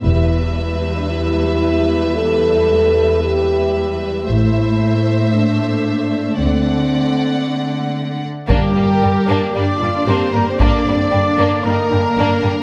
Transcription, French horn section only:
X:1
M:4/4
L:1/16
Q:1/4=114
K:Em
V:1 name="French horn section"
E4 E3 D E8 | A8 G8 | E8 D8 | C12- C2 z2 |
[K:Gm] G,8 D4 C2 B, C | D8 B,8 |]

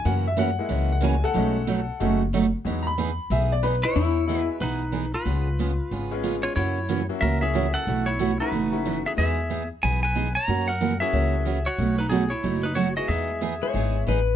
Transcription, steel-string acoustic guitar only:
X:1
M:4/4
L:1/8
Q:"Swing" 1/4=184
K:E
V:1 name="Steel-string acoustic guitar"
[C,E,^A,CF] z [C,E,A,CF] z [C,E,A,CF] z [C,E,A,CF] z | [B,,F,A,DF] z [B,,F,A,DF] z [B,,F,A,DF] z [B,,F,A,DF] z | [E,B,DG] z [E,B,DG] z [E,B,DG] z [E,B,DG] z | [E,B,DG] z [E,B,DG] z [E,B,DG] z [E,B,DG] z |
[C,G,B,^EG] z [C,G,B,EG] z [C,G,B,EG] z [C,G,B,EG] z | [C,E,^A,CF] z [C,E,A,CF] z [C,E,A,CF] z [C,E,A,CF] z | [B,,E,A,EF] z [B,,E,A,EF] z [B,,E,A,EF] z [B,,E,A,EF] z | [E,B,DG] z [E,B,DG] z [E,B,DG] z [E,B,DG] z |
[C,E,^A,CF] z [C,E,A,CF] z [C,E,A,CF] z [C,E,A,CF] z | [B,,F,A,DF] z [B,,F,A,DF] z [B,,F,A,DF] z [B,,F,A,DF] z | [E,B,DG] z [E,B,DG] z [E,B,DG] z [E,B,DG] z |]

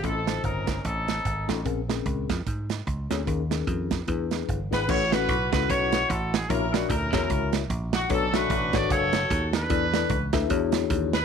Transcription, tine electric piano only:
X:1
M:4/4
L:1/16
Q:"Swing" 1/4=149
K:Bbdor
V:1 name="Tine electric piano"
[DEF=A]2 [D,EFc]4- [D,EFc] z6 z [DEFA]2 | [CDAB]2 [CDAB]4- [CDAB] z6 z [CDAd]2 | [DEAB]2 [DEAB]4- [DEAB] z [=D=E^G=B]4 z2 [DEGB]2 | [K:A] [CEFAB]2 [CEFAB]2 z2 [CEFAB]4- [CEFAB] z4 z |
[DEF^Ac]2 [DEFAd]2 z2 [D,EFGAc]4- [D,EFGAc] z4 z | [DFABc]2 [DFABe]2 z2 [DFABc]4- [DFABc] z4 z | [DEABd]2 [DEABd]2 z2 [DEABe]2 [DEFGc]6 z2 |]
V:2 name="Tine electric piano" clef=bass
=A,,6 z8 z2 | B,,6 z8 z2 | E,6 z2 =E,6 z2 | [K:A] A,,6 z8 z2 |
^A,,6 z8 z2 | B,,6 z8 z2 | E,6 z2 E,6 z2 |]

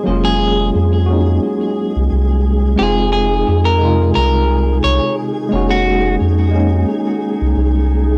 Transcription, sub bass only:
X:1
M:4/4
L:1/16
Q:"Swing 16ths" 1/4=88
K:Fphr
V:1 name="Sub bass" clef=bass
F,,,4 F,,4 z3 C,, C,,4 | F,,,4 F,,4 C,,4 C,, z3 | F,,,4 F,,4 z3 C,, C,,4 |]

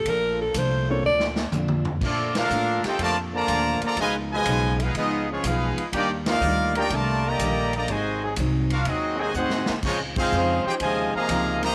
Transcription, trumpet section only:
X:1
M:4/4
L:1/16
Q:"Swing" 1/4=123
K:Bb
V:1 name="Trumpet section"
z16 | [B,FAd]2 [DABf]4 [EAcg]2 [FBda]2 [Fdab]4 [FAdb]2 | [F_ce_a]2 [Fcea]4 [E_Acf]2 [_CFAe]2 [CFA_d]2 [EAcf]3 z | [B,EGd]2 [EBdf]4 [EBdg]2 [FBda]2 [Gdeb]4 [Gdeb]2 |
[_Gce_a]2 z4 [DGBf]2 [CG_Ae]2 [Gcea]2 [EAc_g]3 z | [_A,EF_d]2 [E_Acf]4 [EAcg]2 [Fce_a]2 [Aefb]4 [Gceb]2 |]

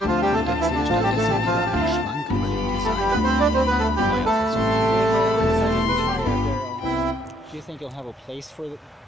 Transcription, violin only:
X:1
M:4/4
L:1/8
Q:1/4=106
K:C
V:1 name="Violin"
a8 | b8 | c'2 b a c'2 b2 | g z6 z |]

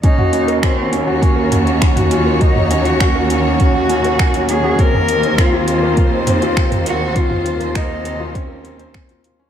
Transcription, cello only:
X:1
M:4/4
L:1/16
Q:1/4=101
K:Ebdor
V:1 name="Cello"
E4 C2 B,6 z2 F2 | E3 G3 G8 A2 | B4 F2 F4 z4 G2 | F4 E4 D6 z2 |]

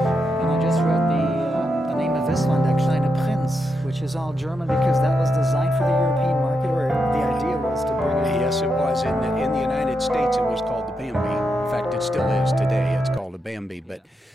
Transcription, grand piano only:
X:1
M:6/8
L:1/8
Q:3/8=55
K:C
V:1 name="Grand piano"
F,, [E,C] [A,C] G,, [F,B,] [G,B,] | [C,,E,G,C]6 | C,,3 [cg]3 | [D,,fg]3 [E,,ec']3 |
A,,,3 [ec']3 | [B,,,eb]3 [C,,ea]3 |]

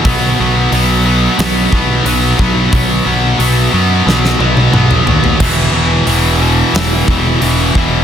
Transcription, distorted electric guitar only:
X:1
M:4/4
L:1/8
Q:1/4=90
K:Bphr
V:1 name="Distorted electric guitar" clef=bass
[B,,F,B,] [B,,F,B,] [B,,F,B,] [B,,F,B,] [B,,F,B,] [B,,F,B,] [B,,F,B,] [B,,F,B,] | [B,,F,B,] [B,,F,B,] [B,,F,B,] [B,,F,B,] [B,,F,B,] [B,,F,B,] [B,,F,B,] [B,,F,B,] | [E,,B,,E,] [E,,B,,E,] [E,,B,,E,] [E,,B,,E,] [E,,B,,E,] [E,,B,,E,] [E,,B,,E,] [E,,B,,E,] |]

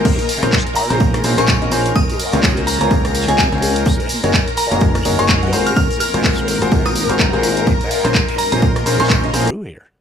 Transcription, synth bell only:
X:1
M:4/4
L:1/16
Q:"Swing 16ths" 1/4=126
K:Bbm
V:1 name="Synth bell"
z6 b b z3 d' z4 | e' z4 z b b z3 a a z3 | z6 b b z3 d' z3 f' | f' z f'4 z3 e'3 z4 |
z6 b b z3 d' z4 |]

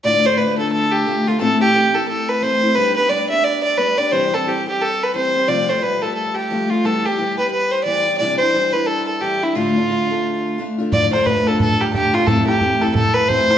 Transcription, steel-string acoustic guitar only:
X:1
M:4/4
L:1/8
Q:"Swing" 1/4=177
K:Ddor
V:1 name="Steel-string acoustic guitar"
[D,,A,,D,A,DF] [D,A,DF] [D,A,DF] [D,A,DF]3 [D,A,DF] [D,A,DF] | [A,,E,A,CE] [A,CE] [E,A,CE] [A,CE]3 [E,A,CE] [A,CE] | [G,B,DG] [B,DG] [G,B,DG] [B,DG]3 [G,B,DG] [B,DG] | [C,E,G,CG] [G,CG] [E,G,CG] [G,CG]3 [E,G,CG] [G,CG] |
[F,,C,F,G,A,F] [F,G,A,F] [F,G,A,F] [F,G,A,F]3 [F,G,A,F] [F,G,A,F] | [E,G,B,G] [G,B,G] [E,G,B,G] [G,B,G]3 [E,G,B,G] [G,B,G] | [C,E,G,DE] [G,DE] [E,G,DE] [G,DE]3 [E,G,DE] [G,DE] | [D,,A,,D,A,DF] [D,A,DF] [D,A,DF] [D,A,DF]3 [D,A,DF] [D,A,DF] |
[D,,A,,D,A,DF] [D,A,DF] [D,A,DF] [D,A,DF]3 [D,A,DF] [D,A,DF] | [A,,E,A,CE] [A,CE] [E,A,CE] [A,CE]3 [E,A,CE] [A,CE] |]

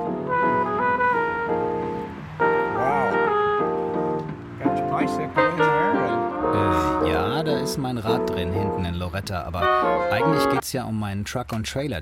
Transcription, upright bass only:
X:1
M:3/4
L:1/8
Q:"Swing" 1/4=170
K:Eb
V:1 name="Upright bass" clef=bass
=B,,,2 _B,,,2 ^G,,,2 | _G,,,2 B,,,2 _D,,2 | E,,2 F,,2 G,,2 | A,,2 F,,2 E,,2 |
B,,,2 D,,2 F,,2 | E,,2 G,,2 F,,2 | E,,2 D,,2 C,, z | G,,,2 =A,,, z =B,,,2 |
(3_D,, _C,, A,,, E,,2 F,,2 | _G,, z _D,2 C,2 |]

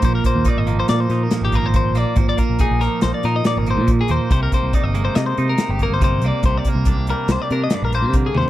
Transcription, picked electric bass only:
X:1
M:5/4
L:1/16
Q:1/4=141
K:Bbmix
V:1 name="Picked electric bass" clef=bass
B,,,2 z E,, z A,,,3 B,,2 B,,2 z A,,,2 A,,,3 B,,, z | A,,,2 z B,,,2 B,,,2 z B,,, z B,,2 z A,,,2 B,,3 E,, z | C,,2 z C,, z G,,,3 C,2 C,2 z G,,,2 G,,,3 C,, z | C,,2 z C,,2 C,,2 z C,, z C,2 z B,,,2 C,3 E,, z |]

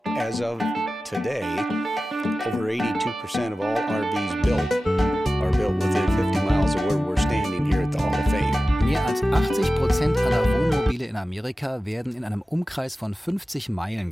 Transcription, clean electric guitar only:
X:1
M:4/4
L:1/16
Q:"Swing 16ths" 1/4=110
K:D
V:1 name="Clean electric guitar"
D z3 D A d z3 D D D A d D | D F z2 D A d z3 D D D A d D | D F z2 D A d z3 D D D A d D | D F z2 D A d z3 D D D A d D |
G A z2 G B g z3 G G G z g G |]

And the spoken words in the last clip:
As of today, over 82% of all RVs built are built within 50 miles of where we're standing here at the Hall of Fame. Mehr als 80 Prozent aller Wohnmobile in Amerika werden in einem Umkreis von 50 Meilen